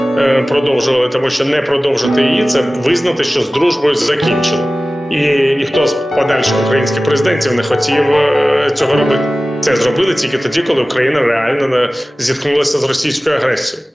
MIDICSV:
0, 0, Header, 1, 2, 480
1, 0, Start_track
1, 0, Key_signature, 2, "major"
1, 0, Tempo, 728155
1, 1363, Time_signature, 6, 3, 24, 8
1, 3285, Tempo, 755668
1, 4245, Tempo, 795756
1, 4725, Tempo, 858369
1, 5685, Tempo, 909091
1, 7918, End_track
2, 0, Start_track
2, 0, Title_t, "Grand piano"
2, 0, Program_c, 0, 0
2, 0, Note_on_c, 0, 47, 81
2, 0, Note_on_c, 0, 59, 72
2, 0, Note_on_c, 0, 62, 70
2, 0, Note_on_c, 0, 69, 82
2, 0, Note_on_c, 0, 73, 97
2, 56, Control_c, 0, 64, 127
2, 1327, Note_off_c, 0, 47, 0
2, 1334, Note_off_c, 0, 59, 0
2, 1341, Note_off_c, 0, 62, 0
2, 1346, Note_on_c, 0, 47, 93
2, 1348, Note_off_c, 0, 69, 0
2, 1356, Note_off_c, 0, 73, 0
2, 1358, Note_on_c, 0, 59, 82
2, 1371, Control_c, 0, 64, 0
2, 1373, Note_on_c, 0, 67, 74
2, 1387, Note_on_c, 0, 69, 72
2, 1401, Note_on_c, 0, 75, 91
2, 1470, Control_c, 0, 64, 127
2, 2329, Note_on_c, 0, 83, 75
2, 2766, Note_off_c, 0, 47, 0
2, 2772, Note_off_c, 0, 59, 0
2, 2779, Note_off_c, 0, 83, 0
2, 2780, Note_off_c, 0, 67, 0
2, 2781, Note_on_c, 0, 52, 83
2, 2787, Note_off_c, 0, 69, 0
2, 2794, Note_off_c, 0, 75, 0
2, 2796, Note_on_c, 0, 59, 86
2, 2810, Control_c, 0, 64, 0
2, 2810, Note_on_c, 0, 66, 81
2, 2824, Note_on_c, 0, 67, 69
2, 2838, Note_on_c, 0, 74, 96
2, 2926, Control_c, 0, 64, 127
2, 3743, Note_off_c, 0, 66, 0
2, 3750, Note_off_c, 0, 67, 0
2, 3754, Note_off_c, 0, 74, 0
2, 3764, Note_on_c, 0, 74, 79
2, 3767, Note_on_c, 0, 66, 63
2, 3990, Note_off_c, 0, 74, 0
2, 3992, Note_off_c, 0, 66, 0
2, 4003, Note_on_c, 0, 78, 81
2, 4007, Note_on_c, 0, 69, 63
2, 4117, Note_off_c, 0, 78, 0
2, 4120, Note_off_c, 0, 69, 0
2, 4122, Note_on_c, 0, 76, 72
2, 4127, Note_on_c, 0, 67, 61
2, 4209, Note_off_c, 0, 52, 0
2, 4217, Note_off_c, 0, 59, 0
2, 4221, Note_on_c, 0, 45, 85
2, 4233, Note_on_c, 0, 57, 78
2, 4238, Note_off_c, 0, 67, 0
2, 4247, Note_on_c, 0, 67, 77
2, 4252, Control_c, 0, 64, 0
2, 4259, Note_on_c, 0, 71, 78
2, 4272, Note_on_c, 0, 73, 94
2, 4351, Note_off_c, 0, 76, 0
2, 4367, Control_c, 0, 64, 127
2, 4942, Note_off_c, 0, 67, 0
2, 4948, Note_off_c, 0, 71, 0
2, 4954, Note_off_c, 0, 73, 0
2, 4960, Note_on_c, 0, 78, 70
2, 4962, Note_on_c, 0, 69, 58
2, 5069, Note_off_c, 0, 78, 0
2, 5070, Note_off_c, 0, 69, 0
2, 5074, Note_on_c, 0, 79, 72
2, 5079, Note_on_c, 0, 71, 61
2, 5186, Note_off_c, 0, 79, 0
2, 5189, Note_off_c, 0, 71, 0
2, 5194, Note_on_c, 0, 81, 71
2, 5197, Note_on_c, 0, 73, 64
2, 5307, Note_off_c, 0, 81, 0
2, 5309, Note_off_c, 0, 73, 0
2, 5317, Note_on_c, 0, 78, 63
2, 5318, Note_on_c, 0, 69, 54
2, 5549, Note_off_c, 0, 69, 0
2, 5549, Note_off_c, 0, 78, 0
2, 5566, Note_on_c, 0, 76, 66
2, 5570, Note_on_c, 0, 67, 60
2, 5642, Note_on_c, 0, 50, 90
2, 5651, Note_off_c, 0, 45, 0
2, 5657, Note_off_c, 0, 57, 0
2, 5666, Note_on_c, 0, 57, 88
2, 5689, Note_on_c, 0, 66, 82
2, 5692, Control_c, 0, 64, 0
2, 5710, Note_on_c, 0, 73, 79
2, 5726, Note_off_c, 0, 76, 0
2, 5734, Note_on_c, 0, 76, 98
2, 5791, Control_c, 0, 64, 127
2, 5798, Note_off_c, 0, 67, 0
2, 7528, Note_off_c, 0, 50, 0
2, 7551, Note_off_c, 0, 57, 0
2, 7573, Note_off_c, 0, 66, 0
2, 7594, Note_off_c, 0, 73, 0
2, 7618, Note_off_c, 0, 76, 0
2, 7918, End_track
0, 0, End_of_file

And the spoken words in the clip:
е, продовжували, тому що не продовжити її це визнати, що з дружбою закінчено. І ніхто з подальших українських президентів не хотів е, цього робити. Це зробили тільки тоді, коли Україна реально зіткнулася з російською агресією.